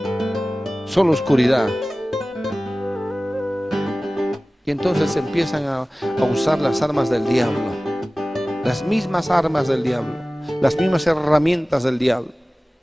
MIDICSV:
0, 0, Header, 1, 4, 480
1, 0, Start_track
1, 0, Key_signature, 1, "major"
1, 0, Tempo, 307535
1, 58, Time_signature, 4, 2, 24, 8
1, 17261, End_track
2, 0, Start_track
2, 0, Title_t, "Flute"
2, 0, Program_c, 0, 73
2, 4384, Note_on_c, 0, 71, 80
2, 4619, Note_on_c, 0, 69, 80
2, 4642, Note_off_c, 0, 71, 0
2, 4850, Note_on_c, 0, 71, 87
2, 4873, Note_off_c, 0, 69, 0
2, 5201, Note_on_c, 0, 72, 87
2, 5224, Note_off_c, 0, 71, 0
2, 5302, Note_on_c, 0, 71, 78
2, 5326, Note_off_c, 0, 72, 0
2, 5796, Note_off_c, 0, 71, 0
2, 17261, End_track
3, 0, Start_track
3, 0, Title_t, "Nylon-string guitar"
3, 0, Program_c, 1, 24
3, 0, Note_on_c, 1, 71, 93
3, 61, Note_on_c, 1, 43, 71
3, 77, Note_on_c, 1, 69, 95
3, 290, Note_off_c, 1, 71, 0
3, 302, Note_on_c, 1, 57, 52
3, 309, Note_on_c, 1, 71, 91
3, 535, Note_off_c, 1, 71, 0
3, 541, Note_on_c, 1, 72, 95
3, 787, Note_off_c, 1, 69, 0
3, 1019, Note_off_c, 1, 72, 0
3, 1026, Note_on_c, 1, 74, 98
3, 1729, Note_off_c, 1, 43, 0
3, 1742, Note_off_c, 1, 74, 0
3, 1745, Note_on_c, 1, 43, 60
3, 1755, Note_on_c, 1, 72, 93
3, 1982, Note_off_c, 1, 43, 0
3, 1982, Note_off_c, 1, 57, 0
3, 1985, Note_off_c, 1, 72, 0
3, 1988, Note_on_c, 1, 57, 71
3, 2016, Note_on_c, 1, 66, 98
3, 2234, Note_on_c, 1, 64, 54
3, 2239, Note_on_c, 1, 67, 81
3, 2463, Note_off_c, 1, 66, 0
3, 2469, Note_on_c, 1, 69, 91
3, 2587, Note_off_c, 1, 67, 0
3, 2613, Note_on_c, 1, 71, 90
3, 2836, Note_off_c, 1, 71, 0
3, 2836, Note_on_c, 1, 72, 93
3, 2967, Note_off_c, 1, 72, 0
3, 2967, Note_on_c, 1, 74, 98
3, 3063, Note_off_c, 1, 69, 0
3, 3311, Note_off_c, 1, 74, 0
3, 3322, Note_on_c, 1, 72, 89
3, 3421, Note_off_c, 1, 57, 0
3, 3437, Note_on_c, 1, 59, 61
3, 3447, Note_off_c, 1, 72, 0
3, 3447, Note_on_c, 1, 71, 94
3, 3664, Note_off_c, 1, 59, 0
3, 3670, Note_on_c, 1, 57, 57
3, 3791, Note_off_c, 1, 71, 0
3, 3812, Note_on_c, 1, 72, 88
3, 3876, Note_off_c, 1, 64, 0
3, 3899, Note_on_c, 1, 43, 70
3, 3902, Note_off_c, 1, 57, 0
3, 3914, Note_off_c, 1, 72, 0
3, 3933, Note_on_c, 1, 67, 83
3, 4145, Note_on_c, 1, 59, 54
3, 5770, Note_off_c, 1, 43, 0
3, 5788, Note_off_c, 1, 59, 0
3, 5788, Note_on_c, 1, 50, 75
3, 5789, Note_on_c, 1, 43, 83
3, 5803, Note_off_c, 1, 67, 0
3, 5806, Note_on_c, 1, 55, 76
3, 5809, Note_on_c, 1, 59, 83
3, 5815, Note_on_c, 1, 62, 80
3, 5821, Note_on_c, 1, 67, 88
3, 6011, Note_off_c, 1, 67, 0
3, 6027, Note_off_c, 1, 62, 0
3, 6029, Note_on_c, 1, 67, 56
3, 6030, Note_off_c, 1, 43, 0
3, 6030, Note_off_c, 1, 50, 0
3, 6039, Note_off_c, 1, 55, 0
3, 6040, Note_off_c, 1, 59, 0
3, 6045, Note_on_c, 1, 62, 55
3, 6059, Note_on_c, 1, 59, 50
3, 6062, Note_on_c, 1, 55, 50
3, 6250, Note_off_c, 1, 55, 0
3, 6264, Note_off_c, 1, 59, 0
3, 6268, Note_on_c, 1, 55, 51
3, 6270, Note_off_c, 1, 67, 0
3, 6273, Note_off_c, 1, 62, 0
3, 6283, Note_on_c, 1, 59, 51
3, 6292, Note_on_c, 1, 62, 54
3, 6303, Note_on_c, 1, 67, 57
3, 6487, Note_off_c, 1, 67, 0
3, 6505, Note_off_c, 1, 62, 0
3, 6505, Note_on_c, 1, 67, 51
3, 6509, Note_off_c, 1, 55, 0
3, 6516, Note_off_c, 1, 59, 0
3, 6524, Note_on_c, 1, 62, 57
3, 6538, Note_on_c, 1, 59, 47
3, 6544, Note_on_c, 1, 55, 50
3, 6746, Note_off_c, 1, 55, 0
3, 6747, Note_off_c, 1, 67, 0
3, 6751, Note_off_c, 1, 59, 0
3, 6753, Note_off_c, 1, 62, 0
3, 7466, Note_on_c, 1, 67, 53
3, 7490, Note_on_c, 1, 62, 51
3, 7495, Note_on_c, 1, 59, 44
3, 7510, Note_on_c, 1, 55, 45
3, 7706, Note_off_c, 1, 67, 0
3, 7713, Note_off_c, 1, 55, 0
3, 7716, Note_on_c, 1, 43, 88
3, 7718, Note_off_c, 1, 62, 0
3, 7720, Note_off_c, 1, 59, 0
3, 7725, Note_on_c, 1, 50, 87
3, 7732, Note_on_c, 1, 55, 83
3, 7740, Note_on_c, 1, 59, 88
3, 7748, Note_on_c, 1, 67, 90
3, 7750, Note_on_c, 1, 62, 87
3, 7932, Note_off_c, 1, 67, 0
3, 7940, Note_off_c, 1, 62, 0
3, 7951, Note_off_c, 1, 43, 0
3, 7951, Note_on_c, 1, 67, 58
3, 7955, Note_off_c, 1, 50, 0
3, 7959, Note_off_c, 1, 55, 0
3, 7959, Note_on_c, 1, 62, 49
3, 7963, Note_off_c, 1, 59, 0
3, 7983, Note_on_c, 1, 59, 54
3, 7984, Note_on_c, 1, 55, 44
3, 8181, Note_off_c, 1, 55, 0
3, 8188, Note_off_c, 1, 67, 0
3, 8192, Note_off_c, 1, 62, 0
3, 8195, Note_off_c, 1, 59, 0
3, 8200, Note_on_c, 1, 55, 53
3, 8213, Note_on_c, 1, 59, 50
3, 8230, Note_on_c, 1, 62, 60
3, 8237, Note_on_c, 1, 67, 65
3, 8423, Note_off_c, 1, 67, 0
3, 8432, Note_off_c, 1, 55, 0
3, 8437, Note_off_c, 1, 62, 0
3, 8438, Note_off_c, 1, 59, 0
3, 8442, Note_on_c, 1, 67, 60
3, 8455, Note_on_c, 1, 62, 52
3, 8461, Note_on_c, 1, 59, 52
3, 8475, Note_on_c, 1, 55, 44
3, 8664, Note_off_c, 1, 55, 0
3, 8666, Note_off_c, 1, 62, 0
3, 8668, Note_off_c, 1, 59, 0
3, 8672, Note_off_c, 1, 67, 0
3, 9397, Note_on_c, 1, 67, 60
3, 9411, Note_on_c, 1, 62, 52
3, 9426, Note_on_c, 1, 59, 53
3, 9436, Note_on_c, 1, 55, 46
3, 9615, Note_off_c, 1, 55, 0
3, 9629, Note_off_c, 1, 67, 0
3, 9632, Note_on_c, 1, 48, 77
3, 9634, Note_on_c, 1, 55, 83
3, 9635, Note_off_c, 1, 62, 0
3, 9641, Note_off_c, 1, 59, 0
3, 9647, Note_on_c, 1, 60, 80
3, 9659, Note_on_c, 1, 64, 83
3, 9666, Note_on_c, 1, 67, 86
3, 9854, Note_off_c, 1, 67, 0
3, 9865, Note_off_c, 1, 48, 0
3, 9867, Note_off_c, 1, 55, 0
3, 9873, Note_off_c, 1, 60, 0
3, 9873, Note_on_c, 1, 67, 58
3, 9875, Note_off_c, 1, 64, 0
3, 9893, Note_on_c, 1, 64, 47
3, 9909, Note_on_c, 1, 60, 46
3, 10098, Note_off_c, 1, 60, 0
3, 10101, Note_on_c, 1, 55, 59
3, 10106, Note_off_c, 1, 67, 0
3, 10116, Note_off_c, 1, 64, 0
3, 10116, Note_on_c, 1, 60, 61
3, 10133, Note_on_c, 1, 64, 60
3, 10138, Note_on_c, 1, 67, 66
3, 10336, Note_off_c, 1, 67, 0
3, 10339, Note_off_c, 1, 55, 0
3, 10347, Note_off_c, 1, 60, 0
3, 10352, Note_off_c, 1, 64, 0
3, 10355, Note_on_c, 1, 67, 64
3, 10371, Note_on_c, 1, 64, 53
3, 10381, Note_on_c, 1, 60, 45
3, 10585, Note_off_c, 1, 60, 0
3, 10586, Note_off_c, 1, 67, 0
3, 10587, Note_off_c, 1, 64, 0
3, 10833, Note_on_c, 1, 67, 56
3, 10858, Note_on_c, 1, 64, 51
3, 10871, Note_on_c, 1, 60, 48
3, 11304, Note_off_c, 1, 67, 0
3, 11316, Note_off_c, 1, 64, 0
3, 11322, Note_on_c, 1, 67, 55
3, 11323, Note_off_c, 1, 60, 0
3, 11338, Note_on_c, 1, 64, 51
3, 11353, Note_on_c, 1, 60, 46
3, 11546, Note_on_c, 1, 43, 77
3, 11549, Note_off_c, 1, 67, 0
3, 11550, Note_on_c, 1, 50, 90
3, 11557, Note_off_c, 1, 64, 0
3, 11558, Note_on_c, 1, 55, 77
3, 11562, Note_off_c, 1, 60, 0
3, 11568, Note_on_c, 1, 59, 85
3, 11575, Note_on_c, 1, 62, 86
3, 11580, Note_on_c, 1, 67, 83
3, 11764, Note_off_c, 1, 67, 0
3, 11780, Note_off_c, 1, 43, 0
3, 11781, Note_off_c, 1, 62, 0
3, 11782, Note_off_c, 1, 50, 0
3, 11783, Note_on_c, 1, 67, 60
3, 11786, Note_off_c, 1, 55, 0
3, 11791, Note_off_c, 1, 59, 0
3, 11800, Note_on_c, 1, 62, 55
3, 11808, Note_on_c, 1, 59, 48
3, 11824, Note_on_c, 1, 55, 49
3, 12004, Note_off_c, 1, 55, 0
3, 12019, Note_off_c, 1, 67, 0
3, 12023, Note_on_c, 1, 55, 55
3, 12026, Note_off_c, 1, 59, 0
3, 12027, Note_off_c, 1, 62, 0
3, 12044, Note_on_c, 1, 59, 58
3, 12055, Note_on_c, 1, 62, 56
3, 12065, Note_on_c, 1, 67, 59
3, 12242, Note_off_c, 1, 67, 0
3, 12255, Note_off_c, 1, 62, 0
3, 12259, Note_off_c, 1, 55, 0
3, 12261, Note_on_c, 1, 67, 57
3, 12269, Note_off_c, 1, 59, 0
3, 12274, Note_on_c, 1, 62, 51
3, 12290, Note_on_c, 1, 59, 55
3, 12307, Note_on_c, 1, 55, 47
3, 12498, Note_off_c, 1, 67, 0
3, 12504, Note_off_c, 1, 62, 0
3, 12511, Note_off_c, 1, 55, 0
3, 12512, Note_off_c, 1, 59, 0
3, 12745, Note_on_c, 1, 67, 57
3, 12764, Note_on_c, 1, 62, 52
3, 12770, Note_on_c, 1, 59, 48
3, 12775, Note_on_c, 1, 55, 42
3, 13032, Note_off_c, 1, 67, 0
3, 13038, Note_on_c, 1, 74, 88
3, 13219, Note_off_c, 1, 74, 0
3, 13220, Note_off_c, 1, 62, 0
3, 13225, Note_on_c, 1, 67, 49
3, 13233, Note_off_c, 1, 59, 0
3, 13235, Note_off_c, 1, 55, 0
3, 13239, Note_on_c, 1, 62, 48
3, 13256, Note_on_c, 1, 59, 48
3, 13259, Note_on_c, 1, 55, 41
3, 13460, Note_off_c, 1, 67, 0
3, 13468, Note_off_c, 1, 62, 0
3, 13472, Note_on_c, 1, 50, 61
3, 13476, Note_off_c, 1, 59, 0
3, 13478, Note_off_c, 1, 55, 0
3, 13486, Note_on_c, 1, 54, 44
3, 13496, Note_on_c, 1, 64, 43
3, 13505, Note_on_c, 1, 71, 74
3, 13715, Note_off_c, 1, 54, 0
3, 13721, Note_on_c, 1, 54, 51
3, 14448, Note_off_c, 1, 71, 0
3, 14455, Note_on_c, 1, 69, 76
3, 14949, Note_on_c, 1, 67, 76
3, 15157, Note_off_c, 1, 69, 0
3, 15176, Note_off_c, 1, 67, 0
3, 15176, Note_on_c, 1, 69, 78
3, 15372, Note_off_c, 1, 50, 0
3, 15377, Note_off_c, 1, 54, 0
3, 15394, Note_on_c, 1, 50, 67
3, 15401, Note_off_c, 1, 64, 0
3, 15401, Note_on_c, 1, 66, 80
3, 15637, Note_on_c, 1, 62, 50
3, 15893, Note_off_c, 1, 69, 0
3, 16364, Note_on_c, 1, 69, 82
3, 16582, Note_off_c, 1, 69, 0
3, 16600, Note_on_c, 1, 69, 83
3, 16834, Note_on_c, 1, 78, 96
3, 16851, Note_off_c, 1, 66, 0
3, 17261, Note_off_c, 1, 50, 0
3, 17261, Note_off_c, 1, 62, 0
3, 17261, Note_off_c, 1, 69, 0
3, 17261, Note_off_c, 1, 78, 0
3, 17261, End_track
4, 0, Start_track
4, 0, Title_t, "Muted nylon-string guitar strokes"
4, 6759, Note_on_c, 9, 29, 65
4, 6915, Note_off_c, 9, 29, 0
4, 8675, Note_on_c, 9, 29, 73
4, 8831, Note_off_c, 9, 29, 0
4, 10591, Note_on_c, 9, 29, 69
4, 10747, Note_off_c, 9, 29, 0
4, 12521, Note_on_c, 9, 29, 62
4, 12677, Note_off_c, 9, 29, 0
4, 17261, End_track
0, 0, End_of_file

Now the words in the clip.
solo oscuridad. Y entonces empiezan a, usar las armas del diablo, las mismas armas del diablo, las mismas herramientas del diablo.